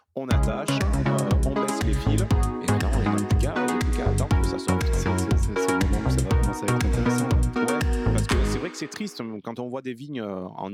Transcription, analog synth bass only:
0.31 0.48 C#2 loud
0.68 0.77 C#3 loud
0.93 1.02 C#2 medium
1.06 1.23 C#3 medium
1.31 1.48 C#2 loud
1.81 1.98 C#2 medium
2.06 2.23 A1 loud
2.31 2.48 G#1 loud
2.68 2.77 G#2 loud
2.94 3.02 G#1 loud
3.06 3.23 G#2 loud
3.31 3.48 G#1 loud
4.05 4.23 G1 medium
4.31 4.48 F#1 loud
4.68 4.77 F#2 loud
4.93 5.02 F#1 loud
5.06 5.23 F#2 loud
5.31 5.48 F#1 loud
5.81 5.98 F#1 loud
6.05 6.23 C2 medium
6.31 6.48 B1 loud
6.68 6.77 B2 loud
6.93 7.02 B1 medium
7.06 7.23 B2 medium
7.31 7.48 B1 loud
8.06 8.23 A1 medium
8.31 8.54 G#1 loud

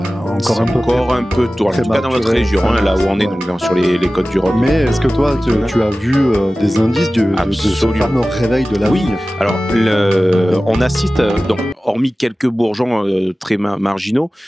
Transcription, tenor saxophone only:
0.48 0.91 F4 medium
0.89 1.10 G4 medium
1.10 1.33 D4 medium
1.31 1.52 E4 medium
2.16 2.59 G4 medium
2.57 2.79 A4 loud
2.77 2.98 E4 medium
2.98 3.11 F4 medium
3.61 3.84 E4 loud
3.82 4.26 D4 medium
4.24 4.45 E4 medium
4.46 4.65 F#4 medium
4.87 5.10 F#4 loud
5.09 5.52 E4 medium
5.51 5.71 F#4 medium
5.72 5.91 G#4 medium
6.13 6.36 G#4 medium
6.35 6.78 F#4 medium
6.77 6.95 A4 medium
6.96 7.09 A#4 loud
7.59 8.24 A4 medium
8.22 8.45 G4 medium
8.44 9.07 F#4 medium
9.05 9.46 G4 loud
9.47 10.06 A4 loud
10.95 11.54 G#4 medium
11.56 11.72 G4 medium

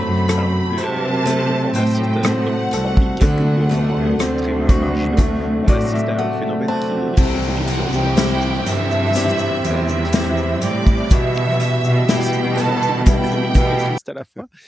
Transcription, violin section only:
0.00 0.78 B5 medium
0.80 1.76 A5 loud
1.77 2.25 G5 medium
2.26 3.22 F#5 medium
3.23 4.66 F#5 medium
7.69 7.92 F#5 medium
7.69 7.91 F#6 medium
7.95 8.68 G4 medium
7.95 8.68 G5 medium
8.69 9.90 E5 loud
8.69 9.89 E6 medium
9.90 10.59 E5 medium
9.90 10.59 E6 medium
10.63 11.12 D5 medium
10.63 11.12 D6 medium
11.13 12.10 E5 loud
11.13 12.10 E6 medium
12.11 12.59 G4 medium
12.11 12.59 G5 loud
12.59 13.08 A4 medium
12.59 13.07 A5 loud
13.07 13.98 G4 medium
13.07 13.98 G5 loud

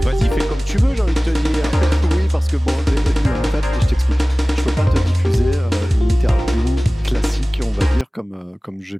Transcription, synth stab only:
0.21 0.33 D4 medium
0.21 0.33 F4 medium
0.21 0.33 G4 medium
0.21 0.33 A#4 medium
1.73 1.85 C4 medium
1.73 1.85 D4 medium
1.73 1.85 G#4 medium
1.73 1.85 A#4 medium
3.25 3.43 C4 medium
3.25 3.43 D4 medium
3.25 3.43 G#4 medium
3.25 3.43 A#4 medium
3.63 3.81 C4 medium
3.63 3.81 D4 medium
3.63 3.81 G#4 medium
3.63 3.81 A#4 loud
4.77 4.88 C4 medium
4.77 4.88 D#4 medium
4.77 4.88 G4 medium
4.77 4.88 A#4 medium
6.29 6.40 C4 medium
6.29 6.40 D#4 medium
6.29 6.40 G4 medium
6.29 6.40 A#4 medium
7.81 7.92 C4 medium
7.81 7.92 G4 medium
7.81 7.92 G#4 medium
7.81 7.92 A#4 medium

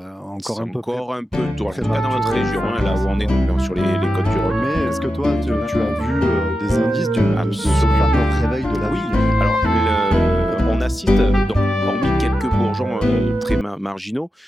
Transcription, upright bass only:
1.32 1.64 D2 medium
1.81 2.29 A1 medium
2.29 2.61 G1 medium
2.78 3.28 B1 loud
3.28 3.59 C2 medium
3.76 4.26 G2 medium
4.24 4.57 A1 medium
4.75 5.24 E2 medium
5.24 5.56 D2 medium
5.73 6.22 D#2 medium
6.22 6.53 E2 medium
6.69 7.18 A#2 loud
7.17 7.48 A1 medium
7.65 8.13 C#2 loud
8.13 8.45 D2 medium
8.62 8.95 A1 medium
9.13 9.45 A1 medium
9.62 9.94 E2 medium
10.11 10.42 E1 medium
10.59 10.90 B1 loud
11.07 11.38 G1 medium
11.54 11.86 G2 medium
12.03 12.35 C2 loud
12.51 12.83 G2 loud
13.01 13.33 A1 medium
13.49 13.61 A#1 medium

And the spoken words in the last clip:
encore un peu encore un peu tôt. En tout cas, dans notre région, hein, là où on est, ouais. donc dans- sur les, les côtes du Rhône. Mais est-ce que toi, tu, as vu des indices du- de, de ce fameux réveil de la Oui. vigne? Alors, le, on assiste, donc, hormis quelques bourgeons euh, très ma- marginaux,